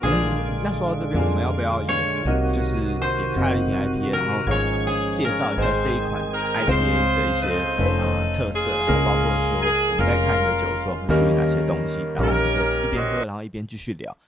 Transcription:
<<
  \new Staff \with { instrumentName = "Koto" } { \time 6/8 \key bes \minor \tempo 4. = 54 aes'2 r8 des''8~ | des''4 c''4. bes'8 | des''8 aes'8 bes'8 c''4 r8 | r2. |
r2. | r2. | }
  \new Staff \with { instrumentName = "Saxophone section" } { \time 6/8 \key bes \minor << { r2. | r2. | r2 r8 bes'8 | c''4 c''4 r8 aes'8~ |
aes'4 aes'8 bes'4 r8 | r4. bes'4 ees''8 | } \\ { r2. | r2. | r2. | <f' aes'>4 <ees' a'>4. f'8~ |
f'4 r8 f'4. | r4. <des' g'>4 <ges' c''>8 | } >> }
  \new Staff \with { instrumentName = "Grand piano" } { \time 6/8 \key bes \minor <bes d' f' aes' c'' d''>4~ <bes d' f' aes' c'' d''>16 r16 <bes d' f' aes' f''>4~ <bes d' f' aes' f''>16 r16 | <bes ees' ges' bes' ees''>4~ <bes ees' ges' bes' ees''>16 r16 <c' ees' ges' bes' f'' ges''>4~ <c' ees' ges' bes' f'' ges''>16 r16 | <f' aes' des''>4~ <f' aes' des''>16 r16 <ees' aes' c''>4~ <ees' aes' c''>16 r16 | <aes c' des' f' c''>4~ <aes c' des' f' c''>16 r16 <a des' ees' f' ces'' c''>4~ <a des' ees' f' ces'' c''>16 r16 |
<aes bes des' f' bes'>4~ <aes bes des' f' bes'>16 r16 <aes bes des' f' aes'>4~ <aes bes des' f' aes'>16 r16 | <g bes des' ees' bes'>4~ <g bes des' ees' bes'>16 r16 <g bes des' ees' bes'>4~ <g bes des' ees' bes'>16 r16 | }
  \new Staff \with { instrumentName = "Grand piano" } { \clef bass \time 6/8 \key bes \minor bes,4. r4. | c4. r4. | aes,4. aes,4. | des4. r4. |
des4. r4. | ees4. r4. | }
  \new Staff \with { instrumentName = "Tonewheel organ" } { \time 6/8 \key bes \minor f'2. | ges'2. | aes'2. | r2. |
r2. | r2. | }
  \new Staff \with { instrumentName = "Tonewheel organ" } { \clef bass \time 6/8 \key bes \minor <d aes>2. | <c ees>2. | <f aes des'>4. <ees aes c'>4. | r2. |
r2. | r2. | }
  \new Staff \with { instrumentName = "Fingered electric bass" } { \clef bass \time 6/8 \key bes \minor bes,,4. f,4. | c,4. ges,,4. | aes,,4. aes,,4. | des,4. f,,4. |
des,4. f,,4. | ees,4. bes,,4. | }
>>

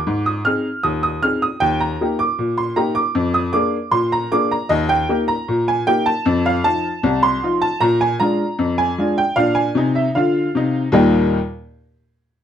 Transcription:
\new Staff \with { instrumentName = "Upright piano" } { \time 2/4 \key ees \major \tempo 4 = 77 << { d'''16 ees'''16 f'''8 ees'''16 ees'''16 f'''16 ees'''16 | g''16 bes''8 d'''8 c'''16 bes''16 d'''16~ | d'''16 ees'''16 d'''8 c'''16 bes''16 d'''16 bes''16 | ees''16 g''8 bes''8 aes''16 g''16 a''16~ |
a''16 f''16 a''8. c'''8 a''16 | bes''16 aes''16 bes''8. aes''8 g''16 | f''16 aes''8 fes''16 f''4 | <ees, bes, g bes ees' g' ees''>8 r4. | } \\ { aes,8 <c' ees' aes'>8 ees,8 <c' ees' aes'>8 | ees,8 <bes ees' g'>8 bes,8 <bes ees' g'>8 | f,8 <bes d' aes'>8 bes,8 <bes d' aes'>8 | ees,8 <bes ees' g'>8 bes,8 <bes ees' g'>8 |
f,8 <f ees' f'>8 c,8 <f ees' f'>8 | bes,8 <aes d' f'>8 f,8 <aes d' f'>8 | <bes, d'>8 <c ees'>8 <d f'>8 <c ees'>8 | r2 | } >> }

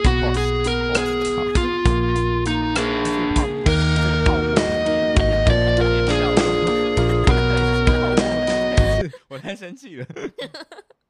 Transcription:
<<
  \new Staff \with { instrumentName = "Electric slide guitar" } { \time 6/8 \key ees \minor \tempo 4. = 66 ges'8 aes'8 bes'8 aes'4 f'8~ | f'4 ees'8 <d' aes'>4. | bes'4. ees''4 ees''8 | d''8 bes'8 aes'8 aes'4. |
bes'4. dis''4. | }
  \new Staff \with { instrumentName = "Felt piano" } { \time 6/8 \key ees \minor ces'8 ces'8 ces'8 ces'4. | bes8 bes8 bes8 bes4. | ees8 bes8 ees'8 ges'8 ees'8 ges'8 | bes8 f'8 bes8 f'8 bes8 f'8 |
b8 fis'8 b8 fis'8 b8 fis'8 | }
  \new Staff \with { instrumentName = "Steel-string acoustic guitar" } { \time 6/8 \key ees \minor r2. | r2. | bes8 ees'8 ges'8 ees'8 bes8 ees'8 | f8 bes8 d'8 bes8 f8 bes8 |
fis8 b8 dis'8 b8 fis8 b8 | }
  \new Staff \with { instrumentName = "Fingered electric bass" } { \clef bass \time 6/8 \key ees \minor ces,2. | bes,,2. | ees,2~ ees,8 aes,,8 | bes,,2~ bes,,8 bes,,8 |
b,,2~ b,,8 aes,,8 | }
  \new DrumStaff \with { instrumentName = "Drums" } \drummode { \time 6/8 <hh bd>8 hh8 hh8 <hh ss>8 <hh ss>8 <hh bd>8 | <hh bd>8 hh8 hh8 <hh ss>8 hh8 <hh bd>8 | <cymc bd>8 cymr8 <bd cymr>8 <cymr sn>8 cymr8 <bd cymr>8 | <bd cymr>8 cymr8 <cymr sn>8 <cymr sn>8 cymr8 cymr8 |
<bd cymr>8 cymr8 <bd cymr>8 <cymr sn>8 <cymr sn>8 <bd cymr>8 | }
>>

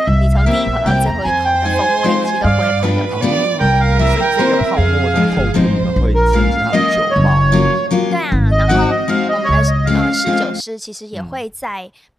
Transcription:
<<
  \new Staff \with { instrumentName = "Accordion" } { \time 3/4 \key f \minor \tempo 4 = 153 e''8. f''16 e''4 g''8 bes''8 | aes''8 g''8 aes''4 c'''8 aes''8 | f''4 r2 | g''8 f''8 e''8 g''8 c''8 e''8 |
f''2 r4 | \key bes \minor r8 bes'8 f''4 ees''4 | des''2 r4 | r8 ees''8 ges''8 ees''8 f''8 ees''8 |
des''8 ees''8 f''4. r8 | }
  \new Staff \with { instrumentName = "Violin" } { \time 3/4 \key f \minor r2. | c''2. | d''4 b'4 d''4 | bes'2. |
aes'2 c''4 | \key bes \minor r2. | r2. | r2. |
r2. | }
  \new Staff \with { instrumentName = "Steel-string acoustic guitar" } { \time 3/4 \key f \minor r4 <bes c' e' g'>8 r8 <bes c' e' g'>8 r8 | r4 <aes c' ees' f'>8 r8 <aes c' ees' f'>8 r8 | r4 <g b d' f'>8 r8 <g b d' f'>8 r8 | r4 <g bes c' e'>8 r8 <g bes c' e'>8 r8 |
r4 <f aes c' ees'>8 r8 <f aes c' ees'>8 r8 | \key bes \minor r4 <aes bes des' f'>8 r8 <aes bes des' f'>8 r8 | r4 <ges bes des' f'>8 r8 <ges bes des' f'>8 r8 | r4 <aes c' ees' ges'>8 r8 <aes c' ees' ges'>8 r8 |
r4 <aes c' des' f'>8 r8 <aes c' des' f'>8 r8 | }
  \new Staff \with { instrumentName = "Upright bass" } { \clef bass \time 3/4 \key f \minor c,4. bes,,8 c,8 e,8 | f,2 r4 | g,2 r4 | c,2 r4 |
f,4. g,,8 aes,,8 bes,,8 | \key bes \minor bes,,2 r4 | ges,,2 r4 | aes,,2 r4 |
des,2 r4 | }
>>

